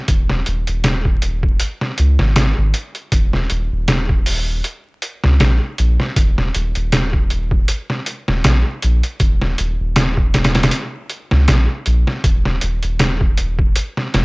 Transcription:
0.08 D#1, kick, closed hi-hat
0.29 snare
0.46 D#1, closed hi-hat
0.67 D#1, closed hi-hat
0.84 snare, closed hi-hat
1.05 kick
1.22 closed hi-hat
1.43 kick
1.60 closed hi-hat
1.81 snare
1.98 C#2, closed hi-hat
2.19 G#1, snare
2.36 snare, closed hi-hat
2.58 G#1
2.74 closed hi-hat
2.95 closed hi-hat
3.12 D#1, kick, closed hi-hat
3.33 snare
3.50 D#1, closed hi-hat
3.72 D#1
3.88 snare, closed hi-hat
4.09 kick
4.26 open hi-hat
4.64 closed hi-hat
5.02 closed hi-hat
5.24 C#2, snare
5.40 A#1, snare, closed hi-hat
5.78 A#1, closed hi-hat
6.00 snare
6.16 D#1, kick, closed hi-hat
6.38 snare
6.55 D#1, closed hi-hat
6.75 D#1, closed hi-hat
6.92 snare, closed hi-hat
7.13 kick
7.30 closed hi-hat
7.51 kick
7.68 closed hi-hat
7.90 snare
8.06 closed hi-hat
8.28 D#1, snare
8.44 A#1, snare, closed hi-hat
8.82 A#1, closed hi-hat
9.03 closed hi-hat
9.20 D#1, kick, closed hi-hat
9.41 snare
9.58 D#1, closed hi-hat
9.80 D#1
9.96 snare, closed hi-hat
10.17 kick
10.34 snare, closed hi-hat
10.44 snare, closed hi-hat
10.55 snare, closed hi-hat
10.63 snare, closed hi-hat
10.71 closed hi-hat
11.10 closed hi-hat
11.31 C#2, snare
11.48 A#1, snare, closed hi-hat
11.86 A#1, closed hi-hat
12.07 snare
12.24 D#1, kick, closed hi-hat
12.45 snare
12.61 D#1, closed hi-hat
12.83 D#1, closed hi-hat
12.99 snare, closed hi-hat
13.21 kick
13.37 closed hi-hat
13.59 kick
13.76 closed hi-hat
13.97 snare
14.14 E1, snare, closed hi-hat

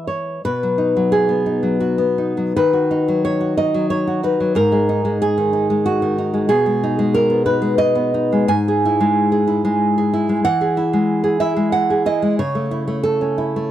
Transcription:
Already playing: E3 G#3 B3
0.07 C#5
0.45 B2 B4
0.63 F#3
0.78 D#4
0.97 F#3
1.12 G#4
1.29 B3
1.46 D#4
1.63 F#3
1.80 F#4
1.98 B3
2.18 D#4
2.37 F#3
2.56 D#3 B4
2.73 F#4
2.91 D#4
3.08 F#3
3.25 C#5
3.40 F#4
3.57 D#4 D#5
3.74 F#3
3.90 C#5
4.07 F#4
4.23 D#4 B4
4.40 F#3
4.55 G#2 A#4
4.72 G#3
4.89 D#4
5.05 G#3
5.22 G#4
5.38 D#3
5.53 D#4
5.70 G#3
5.86 F#4
6.02 D#3
6.18 D#4
6.34 G#3
6.49 B2 G#4
6.66 G#3
6.84 D#4
6.99 G#3
7.14 A#4
7.30 B3
7.46 D#4 B4
7.62 G#3
7.78 D#5
7.95 B3
8.14 D#4
8.32 G#3
8.48 G#2 G#5
8.68 G#4
8.85 E4
9.01 G#3
9.32 G#4
9.47 E4
9.65 G#3
9.98 G#4
10.14 E4
10.29 G#3
10.45 E3 F#5
10.61 G#4
10.77 E4
10.93 G#3
11.24 G#4
11.40 E4 E5
11.56 G#3
11.72 F#5
11.90 G#4
12.06 E4 D#5
12.22 G#3
12.39 C#3 C#5
12.55 A3
12.71 E4
12.88 A3
13.03 A4
13.21 C#4
13.38 E4
13.56 A3

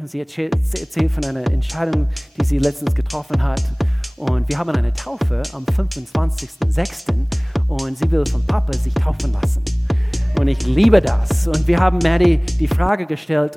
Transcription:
0.52 kick
0.76 open hi-hat
0.99 kick
1.23 open hi-hat
1.46 kick
1.70 open hi-hat
1.93 kick
2.16 open hi-hat
2.40 kick
2.63 open hi-hat
2.87 kick
3.10 open hi-hat
3.34 kick
3.57 kick, open hi-hat
3.81 kick
4.04 open hi-hat
4.27 kick
4.51 open hi-hat
4.74 kick
4.98 open hi-hat
5.21 kick
5.45 open hi-hat
5.68 kick
5.91 open hi-hat
6.15 kick
6.38 open hi-hat
6.62 kick
6.85 open hi-hat
6.99 open hi-hat
7.09 kick
7.32 kick, open hi-hat
7.56 kick
7.79 open hi-hat
8.02 kick
8.26 A#1, open hi-hat
8.49 kick
8.73 A#1, open hi-hat
8.96 kick
9.10 G#1
9.20 A#1, open hi-hat
9.43 kick
9.66 A#1, open hi-hat
9.90 kick
10.13 A#1, open hi-hat
10.37 kick
10.60 A#1, open hi-hat
10.84 kick
10.98 G#1
11.07 A#1, kick, open hi-hat
11.31 kick
11.54 A#1, open hi-hat
11.77 kick
12.01 A#1, open hi-hat
12.24 kick
12.48 A#1, open hi-hat
12.71 kick
12.85 G#1

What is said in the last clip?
Sie erzählt von einer Entscheidung, die sie letztens getroffen hat. Und wir haben eine Taufe am 25.06. und sie will von Papa sich taufen lassen. Und ich liebe das. Und wir haben Maddie die Frage gestellt.